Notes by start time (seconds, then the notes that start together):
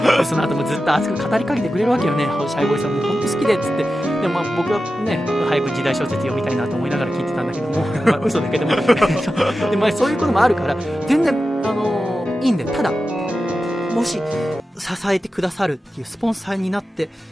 Already playing: B2 A3 B3 C#4 D#4 F#4 A4 C#5 D#5
0.12 shaker
0.17 E4
0.31 E3 G#3 B3 F#4 G#4, shaker
0.36 B4 D#5
0.54 shaker
0.75 D#4, shaker
0.95 G#3 B3 D#4, shaker
1.16 B2 C#4, shaker
1.37 shaker
1.56 G#3 B3 D#4, shaker
1.77 B3, shaker
1.95 E3 G#3 D4 F#4 G#4, shaker
2.00 D4 B4 D5
2.19 shaker
2.39 E4, shaker
2.59 G#3 D4 F#4 G#4, shaker
2.80 B2, shaker
3.01 G#4, shaker
3.19 E3 G#3 D4 F#4 G#4 B4 C#5, shaker
3.42 C#4, shaker
3.59 D#3 A#3 C#4 D#4 A#4, shaker
3.63 F#4 C#5 F5
3.83 shaker
4.03 A#3 C#4 D#4 F#4, shaker
4.23 F4, shaker
4.44 A#2, shaker
4.65 A#3 C#4 F#4, shaker
4.85 shaker
5.06 F3 B3 D#4, shaker
5.23 C#3 C#4 G#4 B4, shaker
5.27 G#4 D#5 F5
5.47 shaker
5.67 F4, shaker
5.88 F3 B3 D#4, shaker
6.09 G#2 C#4, shaker
6.29 G#3, shaker
6.49 F3 B3 D#4, shaker
6.70 F3, shaker
6.89 C#3 F3 G#3 C4 G#4 C5 D#5, shaker
6.93 F5
7.12 shaker
7.53 D#3, shaker
7.73 G#2 F3 G#3 C4, shaker
7.93 C#3, shaker
8.34 F3 B3 D#4, shaker
8.38 B2
8.53 C#3 C#4 G#4 B4, shaker
8.57 D#5 F5
8.75 shaker
8.95 F3 B3 D#4
9.16 shaker
9.37 G#2, shaker
9.58 F3 B3 D#4, shaker
9.62 G#3
9.98 F3 A#3 C#4, shaker
10.03 F3
10.18 F#2 G#4 A#4 C#5, shaker
10.22 F5
10.40 shaker
10.81 D#3, shaker
11.01 C#3 F3 A#3 C#4, shaker
11.22 C#3 F3 A#3 C#4, shaker
11.63 B2 B3 D#4 G#4, shaker
11.81 F3 G#4 B4 D#5, shaker
11.87 F5
12.05 shaker
12.25 B3 D#4 G#4
12.46 shaker
12.63 E3 D4 G#4 B4, shaker
12.68 C#5 F#5
12.87 G#3 D4 G#4 C#5, shaker
13.08 F#3, shaker
13.28 F3 A#3 C#4, shaker
13.47 D#3 A#4 F#5, shaker
13.51 C#5 F5
13.69 shaker
13.90 shaker
14.10 D#3, shaker
14.31 A#2 A#3 C#4 F#4, shaker
14.52 C#3, shaker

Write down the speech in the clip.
でその後もずっと熱く語りかけてくれるわけよね。シャイボーイさんも本当好きで、つって。でもまあ僕はね、早く時代小説読みたいなと思いながら聞いてたんだけども、まあ嘘だけども。で、まあそういうこともあるから、全然、あのーいいんで、ただ、もし、支えてくださるっていうスポンサーになって、